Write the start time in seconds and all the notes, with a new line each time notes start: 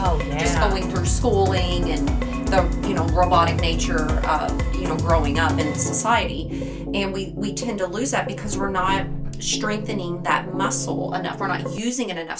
Already playing: C#3 E3 F#3 A3 B3 C#4 E4 F#4 A4
0.05 F#1 F#3, kick, closed hi-hat, djembe slap, djembe tone, cabasa
0.20 C#4, cross-stick, cabasa
0.31 E3, cabasa
0.45 F#1 C#4 E4 F#4 A4, closed hi-hat, djembe tone, cabasa
0.56 B3, kick, cross-stick, closed hi-hat, mid tom, cabasa
0.71 closed hi-hat, cabasa
0.81 C#4 E4 F#4 A4, djembe slap, djembe tone, cabasa
0.96 F#2, closed hi-hat, cabasa
1.07 F#3, kick, closed hi-hat, cabasa
1.21 closed hi-hat, cabasa
1.32 F#2, cabasa
1.46 C#4 E4 F#4 A4, closed hi-hat, mid tom, djembe slap, cabasa
1.57 F#3, kick, cross-stick, closed hi-hat, cabasa
1.71 E1 C#4, closed hi-hat, mid tom, cabasa
1.82 E3 C#4 E4 F#4 A4, cabasa
1.97 closed hi-hat, cabasa
2.07 F#1 B3, kick, closed hi-hat, djembe slap, djembe tone, cabasa
2.22 cross-stick, cabasa
2.33 C#4, cabasa
2.46 F#1 C#4 E4 F#4 A4, closed hi-hat, djembe tone, cabasa
2.58 F#3, kick, cross-stick, closed hi-hat, mid tom, cabasa
2.72 closed hi-hat, cabasa
2.83 C#4 E4 F#4 A4, djembe slap, djembe tone, cabasa
2.97 F#2, closed hi-hat, cabasa
3.08 F#3, kick, closed hi-hat, mid tom, cabasa
3.23 C#4, closed hi-hat, cabasa
3.33 F#2 E3 C#4 E4 F#4 A4, djembe slap, cabasa
3.47 closed hi-hat, mid tom, djembe slap, cabasa
3.59 B3, kick, cross-stick, closed hi-hat, cabasa
3.73 E1, closed hi-hat, cabasa
3.84 C#4, cabasa
3.98 closed hi-hat, cabasa
4.09 F#1 F#3, kick, closed hi-hat, djembe slap, djembe tone, cabasa
4.23 cross-stick, closed hi-hat, cabasa
4.35 cabasa
4.48 F#1 C#4 E4 F#4 A4, closed hi-hat, djembe tone, cabasa
4.59 F#3, kick, cross-stick, closed hi-hat, mid tom, cabasa
4.74 C#4, closed hi-hat, cabasa
4.85 E3 C#4 E4 F#4 A4, djembe slap, djembe tone, cabasa
4.99 F#2, closed hi-hat, cabasa
5.10 B3, kick, closed hi-hat, cabasa
5.24 closed hi-hat, cabasa
5.35 F#2 C#4, cabasa
5.49 C#4 E4 F#4 A4, closed hi-hat, mid tom, djembe slap, cabasa
5.60 F#3, cross-stick, closed hi-hat, cabasa
5.75 closed hi-hat, mid tom, cabasa
5.86 C#4 E4 F#4 A4, cabasa
6.00 closed hi-hat, cabasa
6.11 C#3 E3 F#3 A3 E4, impact
6.25 cross-stick
6.36 open hi-hat
6.50 C#4 E4 F#4 A4
6.61 cross-stick
6.86 C#4 E4 F#4 A4, open hi-hat, cabasa
7.01 cabasa
7.37 C#4 E4 F#4 A4, open hi-hat, cabasa
7.52 cabasa
7.62 cross-stick
7.87 open hi-hat, cabasa
8.02 cabasa
8.13 cabasa
8.27 cross-stick
8.38 open hi-hat, cabasa
8.52 C#4 E4 F#4 A4, cabasa
8.63 cross-stick
8.88 C#4 E4 F#4 A4, open hi-hat, cabasa
9.03 cabasa
9.14 cabasa
9.39 open hi-hat, cabasa
9.53 C#4 E4 F#4 A4, cabasa
9.64 cross-stick
9.89 C#4 E4 F#4 A4, open hi-hat, cabasa
10.04 cabasa
10.15 cabasa
10.29 cross-stick
10.39 open hi-hat, cabasa
10.54 C#4 E4 F#4 A4, cabasa
10.65 cross-stick
10.90 C#4 E4 F#4 A4, open hi-hat, cabasa
11.05 cabasa
11.15 cabasa
11.40 C#4 E4 F#4 A4, open hi-hat, cabasa
11.55 cabasa
11.66 cross-stick, cabasa